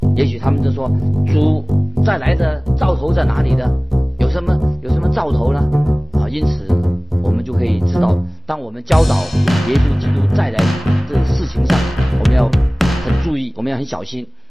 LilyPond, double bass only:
\new Staff \with { instrumentName = "Double bass" } { \clef bass \time 4/4 \key c \dorian \tempo 4 = 108 g,,16 g,,16 r16 g,,16 g,,16 r16 g,,16 g,,16 g,,16 g,16 g,,16 r16 g,,16 r16 g,,16 r16 | c,16 c,16 r16 c,16 c,16 r16 c,16 c,16 c,16 c16 c,16 r16 c,16 r16 c,16 r16 | d,16 d,16 r16 d,16 d,16 r16 d,16 d,16 d,16 d16 d,16 r16 d,16 r16 d,16 r16 | f,16 f,16 r16 f,16 f,16 r16 f,16 f,16 f,16 f16 f,16 r4 r16 |
g,,16 g,,16 r16 g,,16 g,,16 r16 g,,16 g,,16 g,,16 g,16 g,,16 r16 g,,16 r16 g,,16 r16 | c,16 c,16 r16 c,16 c,16 r16 c,16 c,16 c,16 c16 c,16 r16 c,16 r16 c,16 r16 | }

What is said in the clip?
也许他们就说主再来的兆头在哪里的？有什么有什么兆头呢？啊，因此我们就可以知道，当我们教导耶稣基督再来这个事情上。我们要很注意，我们要很小心，